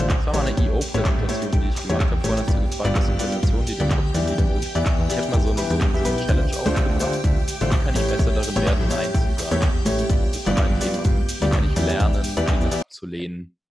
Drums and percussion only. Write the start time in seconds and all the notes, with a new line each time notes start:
0.10 kick, clap, closed hi-hat, cabasa
0.34 open hi-hat, cabasa
0.47 closed hi-hat, cabasa
0.57 kick, closed hi-hat, cabasa
0.81 open hi-hat, cabasa
0.94 closed hi-hat, cabasa
1.05 kick, clap, closed hi-hat, cabasa
1.29 open hi-hat, cabasa
1.42 closed hi-hat, cabasa
1.53 kick, closed hi-hat, cabasa
1.76 clap, open hi-hat, cabasa
1.90 closed hi-hat, cabasa
2.00 kick, clap, closed hi-hat, cabasa
2.24 open hi-hat, cabasa
2.37 closed hi-hat, cabasa
2.48 kick, closed hi-hat, cabasa
2.72 open hi-hat, cabasa
2.84 clap, closed hi-hat, cabasa
2.95 kick, clap, closed hi-hat, cabasa
3.19 open hi-hat, cabasa
3.32 closed hi-hat, cabasa
3.43 kick, closed hi-hat, cabasa
3.67 open hi-hat, cabasa
3.80 closed hi-hat, cabasa
3.90 kick, clap, closed hi-hat, cabasa
4.14 open hi-hat, cabasa
4.28 closed hi-hat, cabasa
4.38 kick, closed hi-hat, cabasa
4.62 open hi-hat, cabasa
4.75 closed hi-hat, cabasa
4.86 kick, clap, closed hi-hat, cabasa
5.10 open hi-hat, cabasa
5.23 closed hi-hat, cabasa
5.33 kick, closed hi-hat, cabasa
5.47 cabasa
5.57 clap, open hi-hat, cabasa
5.70 closed hi-hat, cabasa
5.81 kick, clap, closed hi-hat, cabasa
5.94 cabasa
6.05 open hi-hat, cabasa
6.18 closed hi-hat, cabasa
6.27 kick, closed hi-hat, tambourine, cabasa
6.41 tambourine
6.53 open hi-hat, tambourine, cabasa
6.66 clap, closed hi-hat, tambourine, high conga, cabasa
6.76 kick, clap, closed hi-hat, tambourine, cabasa
6.90 tambourine
6.99 open hi-hat, tambourine, cabasa
7.12 closed hi-hat, tambourine, cabasa
7.24 kick, closed hi-hat, tambourine, cabasa
7.37 tambourine, high conga
7.48 open hi-hat, tambourine, cabasa
7.61 closed hi-hat, tambourine, cabasa
7.71 kick, clap, closed hi-hat, tambourine, cabasa
7.84 tambourine
7.94 open hi-hat, tambourine, high conga, cabasa
8.09 closed hi-hat, tambourine, cabasa
8.19 kick, closed hi-hat, tambourine, cabasa
8.32 tambourine
8.43 open hi-hat, tambourine, cabasa
8.56 closed hi-hat, tambourine, high conga, cabasa
8.67 kick, clap, closed hi-hat, tambourine, cabasa
8.80 tambourine
8.90 open hi-hat, tambourine, cabasa
9.03 closed hi-hat, tambourine, cabasa
9.14 kick, closed hi-hat, tambourine, cabasa
9.27 tambourine, high conga
9.38 clap, open hi-hat, tambourine, cabasa
9.51 closed hi-hat, tambourine, cabasa
9.62 kick, clap, closed hi-hat, tambourine, cabasa
9.76 tambourine
9.85 open hi-hat, tambourine, high conga, cabasa
9.99 closed hi-hat, tambourine, cabasa
10.10 kick, closed hi-hat, tambourine, cabasa
10.23 tambourine
10.33 open hi-hat, tambourine, cabasa
10.46 clap, closed hi-hat, tambourine, high conga, cabasa
10.57 kick, clap, closed hi-hat, tambourine, cabasa
10.71 tambourine
10.81 open hi-hat, tambourine, cabasa
10.94 closed hi-hat, tambourine, cabasa
11.04 kick, closed hi-hat, tambourine, cabasa
11.17 tambourine, high conga
11.29 open hi-hat, tambourine, cabasa
11.42 closed hi-hat, tambourine, cabasa
11.52 kick, clap, closed hi-hat, tambourine, cabasa
11.66 tambourine
11.76 open hi-hat, tambourine, high conga, cabasa
11.89 closed hi-hat, tambourine, cabasa
12.00 kick, closed hi-hat, tambourine, cabasa
12.13 tambourine, cabasa
12.24 open hi-hat, tambourine, cabasa
12.37 closed hi-hat, tambourine, high conga, cabasa
12.47 kick, clap, closed hi-hat, tambourine, cabasa
12.61 tambourine, cabasa
12.71 open hi-hat, tambourine, cabasa